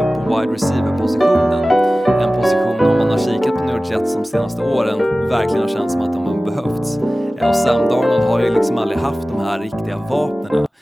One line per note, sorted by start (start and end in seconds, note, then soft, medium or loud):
0.00 0.21 B1 medium
0.00 0.21 D#3 medium
0.00 0.11 F#4 medium
0.00 0.10 D#5 medium
0.25 0.50 A3 soft
0.25 0.51 B3 soft
0.25 0.51 C4 soft
0.25 0.51 D#4 medium
0.62 0.93 F#1 medium
0.62 0.93 F#2 medium
0.99 1.23 A3 soft
0.99 1.23 B3 soft
0.99 1.23 C4 soft
0.99 1.23 D#4 medium
1.20 1.61 F#4 medium
1.20 1.61 D5 loud
1.34 1.65 E2 medium
1.63 1.69 E5 medium
1.70 1.94 G3 soft
1.70 1.94 D4 soft
1.70 1.94 E4 soft
1.70 1.94 F#4 medium
1.70 2.04 B4 medium
1.70 2.07 F#5 medium
2.05 2.39 B1 medium
2.05 2.41 F#4 medium
2.05 2.44 D5 medium
2.42 2.68 G3 medium
2.42 2.68 D4 soft
2.42 2.68 E4 soft
2.42 2.68 F#4 medium
2.42 2.81 C#5 medium
2.79 3.12 A1 medium
2.79 3.12 C#3 medium
2.79 3.15 E4 medium
2.79 3.14 B4 medium
3.16 3.42 G3 soft
3.16 3.42 A3 soft
3.16 3.42 B3 soft
3.16 3.42 C#4 soft
3.16 3.42 F#4 medium
3.41 4.17 C4 soft
3.41 4.15 A4 medium
3.55 3.89 F2 medium
3.94 4.21 A3 soft
3.94 4.21 D#4 soft
3.94 4.21 F4 soft
4.33 4.67 A#1 soft
4.33 4.39 A#4 medium
4.33 4.39 D5 medium
4.60 4.85 A4 soft
4.60 4.87 C5 medium
4.72 4.99 G3 soft
4.72 4.99 A#3 soft
4.72 4.99 D4 soft
4.87 4.97 A4 soft
4.99 5.35 G4 medium
4.99 5.39 A#4 medium
5.11 5.45 F1 soft
5.38 5.50 F4 soft
5.38 5.52 A4 medium
5.50 5.77 G3 soft
5.50 5.77 A#3 soft
5.50 5.77 D4 soft
5.54 5.78 G4 medium
5.78 6.25 C4 soft
5.78 6.26 F4 medium
5.89 6.22 F2 medium
6.26 6.53 F3 soft
6.26 6.53 G3 soft
6.26 6.53 G#3 soft
6.26 6.53 D#4 soft
6.65 6.98 A#1 medium
6.65 6.98 D3 medium
7.02 7.28 G#3 soft
7.02 7.28 A#3 soft
7.02 7.28 C4 soft
7.02 7.28 D4 soft
7.41 7.74 D#2 medium
7.41 7.74 G3 medium
7.41 7.65 D5 medium
7.41 7.67 F5 medium
7.66 8.02 A#4 medium
7.66 8.05 D5 medium
7.79 8.05 G3 soft
7.79 8.05 A3 soft
7.79 8.05 D4 soft
7.79 8.05 D#4 soft
7.79 8.05 F4 soft
8.02 8.39 A4 medium
8.02 8.42 C5 medium
8.17 8.50 A#1 medium
8.39 8.54 G4 medium
8.39 8.55 A#4 medium
8.54 8.81 G3 soft
8.54 8.81 A3 soft
8.54 8.81 D4 soft
8.54 8.82 D#4 soft
8.54 8.82 F4 medium
8.54 8.60 A4 medium
8.79 9.30 E4 soft
8.79 9.29 G4 medium
8.95 9.28 E2 medium
9.32 9.59 G3 soft
9.32 9.59 D4 soft
9.32 9.60 E4 soft
9.72 10.06 A1 medium
10.11 10.39 G3 soft
10.11 10.39 A3 soft
10.11 10.39 C#4 soft
10.11 10.39 F4 soft
10.50 10.66 D2 medium
10.50 10.66 D3 medium
10.50 10.58 A4 soft
10.50 10.56 C5 medium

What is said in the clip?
upp på wide receiver-positionen. En position, om man har kikat på New York Jets de senaste åren, verkligen har känts som att de har behövts. Ehm, och Sam Darnold har ju liksom aldrig haft de här riktiga vapnen.